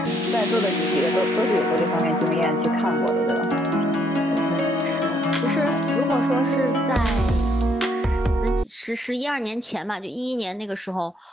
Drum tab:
CC |------------------------------------------------------------------------------------------------|------------------------------------------------------------------------------------------------|------------------------------------------------------------------------------------------------|------------------------------------------------------------------------------------------------|
HH |x-----------x-----------x-----------x-----------x-----------x-----------x-----------x-----------|x-----------x-----------x--x--x--x--x-----------x-----------------------x-----------x---x---x---|x---x---x---x-----------x-----------x-----------x-----------x-----------x-----------x-----------|x-----------x-----------x--x--x--x--x-----------------------------------------------------------|
CP |------------------------------------------------------------------------------------------------|------------------------------------------------------------------------------------------------|------------------------------------------------------------------------------------------------|------x-----------------------------------------------------------------------------------------|
BD |------------------------------------------------------------------------------------------------|------------------------------------------------------------------------------------------------|------------------------------------------------------------------------------------------------|------------------------------------------------------------------------------------------------|

CC |x-----------------------------------------------------------------------------------------------|
HH |x-----------x-----------x-----------x-----------x-----------x-----------x-----------x-----------|
CP |------x-----------------------------------------x-----------------------------------------------|
BD |o-----------o-----o-----------------------------------------o-----------o-----------------------|